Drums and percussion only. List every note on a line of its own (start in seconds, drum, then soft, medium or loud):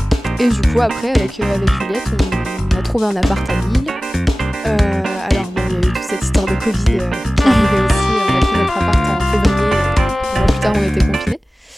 0.11 kick medium
0.11 snare loud
0.24 closed hi-hat soft
0.37 open hi-hat medium
0.51 closed hi-hat soft
0.63 kick loud
0.63 closed hi-hat medium
0.77 closed hi-hat soft
0.90 open hi-hat medium
1.03 closed hi-hat soft
1.15 kick loud
1.15 snare loud
1.28 closed hi-hat soft
1.42 open hi-hat medium
1.54 closed hi-hat soft
1.67 kick loud
1.67 closed hi-hat medium
1.80 closed hi-hat soft
1.94 open hi-hat medium
2.06 closed hi-hat medium
2.19 kick loud
2.19 snare loud
2.32 closed hi-hat soft
2.45 open hi-hat medium
2.59 closed hi-hat soft
2.71 kick loud
2.71 closed hi-hat medium
2.84 closed hi-hat soft
2.98 open hi-hat medium
3.11 closed hi-hat soft
3.23 kick loud
3.23 snare loud
3.36 closed hi-hat soft
3.49 open hi-hat medium
3.62 closed hi-hat soft
3.74 kick loud
3.74 closed hi-hat medium
3.87 closed hi-hat soft
4.02 open hi-hat medium
4.14 closed hi-hat soft
4.27 kick loud
4.27 snare loud
4.40 closed hi-hat soft
4.53 open hi-hat medium
4.67 closed hi-hat soft
4.79 kick loud
4.79 closed hi-hat medium
4.92 closed hi-hat soft
5.06 open hi-hat medium
5.19 closed hi-hat soft
5.31 kick loud
5.31 snare loud
5.44 closed hi-hat soft
5.57 open hi-hat medium
5.70 closed hi-hat soft
5.83 kick loud
5.83 closed hi-hat medium
5.96 closed hi-hat soft
6.10 open hi-hat medium
6.22 closed hi-hat medium
6.35 kick loud
6.35 snare loud
6.48 closed hi-hat soft
6.60 open hi-hat medium
6.74 closed hi-hat soft
6.86 kick loud
6.86 closed hi-hat soft
7.00 closed hi-hat soft
7.13 open hi-hat medium
7.26 closed hi-hat soft
7.38 kick loud
7.38 snare loud
7.50 closed hi-hat soft
7.64 open hi-hat soft
7.76 closed hi-hat soft
7.90 kick loud
7.90 crash medium
8.03 closed hi-hat soft
8.17 open hi-hat medium
8.29 closed hi-hat medium
8.42 kick loud
8.42 snare loud
8.55 closed hi-hat medium
8.67 open hi-hat medium
8.81 closed hi-hat soft
8.93 kick loud
8.93 closed hi-hat medium
9.06 closed hi-hat soft
9.20 open hi-hat medium
9.32 closed hi-hat soft
9.45 kick loud
9.45 snare loud
9.57 closed hi-hat soft
9.71 open hi-hat medium
9.84 closed hi-hat soft
9.96 kick loud
9.96 closed hi-hat medium
10.09 closed hi-hat soft
10.23 open hi-hat medium
10.35 closed hi-hat medium
10.48 kick loud
10.48 snare loud
10.61 closed hi-hat soft
10.74 open hi-hat medium
10.88 closed hi-hat soft
11.00 kick loud
11.00 closed hi-hat medium
11.14 closed hi-hat soft
11.27 open hi-hat medium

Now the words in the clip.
Et du coup, après, avec, euh, avec Juliette, on a trouvé un appart à Lille. Euh, alors bon, il y a eu toute cette histoire de Covid euh, qui est arrivée aussi. On a pris notre appart en février et un, un mois plus tard, on était confinés.